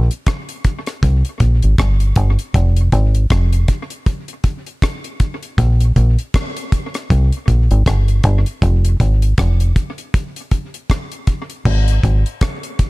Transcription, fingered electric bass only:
1.03 C2
1.41 A#1
1.64 G#1
1.79 G1
2.17 G1
2.55 F1
2.93 G#1
3.31 F1
5.59 A#1
5.97 A#1
7.11 C2
7.49 A#1
7.71 G#1
7.87 G1
8.24 G1
8.63 F1
9.00 G#1
9.38 F1
11.66 G#1
12.04 G#1

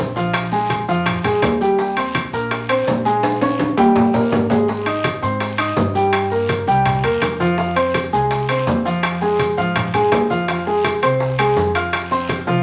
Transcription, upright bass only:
Already playing: A#1
0.88 F2
1.24 F2
1.43 D#2
2.33 A#1
2.87 A#1
3.78 D#2
4.14 A#1
4.32 G#1
5.22 G#2
5.77 G2
6.67 C2
7.04 E2
7.22 F2
8.13 C2
8.67 F2
9.58 G#2
9.94 G2
10.12 F2
11.03 C2
11.57 F2
12.47 C2

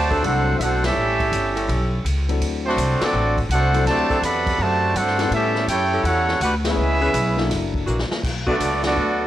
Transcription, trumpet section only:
Already playing: F#4 C5 D5 A5
0.26 D4 A4 C5 F#5
0.58 D4 E5 F#5
0.62 A4 C5
0.85 C#4 G4 A4 E5
2.67 A3 D4 F#4 C5
3.02 C4 F#4 A4 D5
3.51 D4 A4 C5 F#5
3.88 F#4 C5 D5 A5
4.24 A4 D5 F#5 B5
4.61 F#4 C5 D5 A5
4.97 D4 A4 C5 F#5
5.33 C#4 G4 A4 E5
5.69 E4 A4 C#5 G5
6.05 E4 A4 C#5 F#5
6.42 D4 G4 B4 F#5
6.67 C#4 G#4 B4 E5
8.48 B3 F#4 A4 D5
8.85 B3 F#4 A4 D5

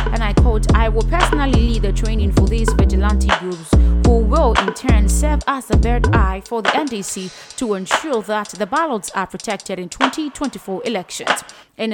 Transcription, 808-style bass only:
Already playing: F#1
0.37 F1
0.69 F1
1.32 F#1
1.53 F1
2.16 F2
2.26 F1
2.37 C2
2.47 F1
2.68 A1
2.79 C2
3.73 A#1
4.05 A#1
4.89 A#1
5.73 F#1
5.83 F#1
6.04 A#2
6.15 F#1

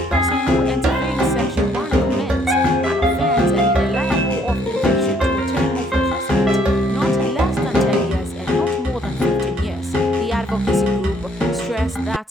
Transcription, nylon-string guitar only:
0.47 C4 F4 G#4
1.20 C4 E4 G4
1.92 C4 E4 A#4
2.64 C4 F4 G#4
3.38 C4 F4 G4
4.11 C4 E4 G4
4.66 A#4
4.76 C5
4.84 C4 E4 G4 E5
5.56 C4 F4 G#4
6.30 C4 F4 G#4
7.01 C4 E4 G4
7.74 C4 E4 G4
8.48 C4 F4 G#4
9.20 C4 F4 G#4
9.94 C4 F4 G#4
10.67 C4 F4 G#4
11.40 C#4 F4 A#4

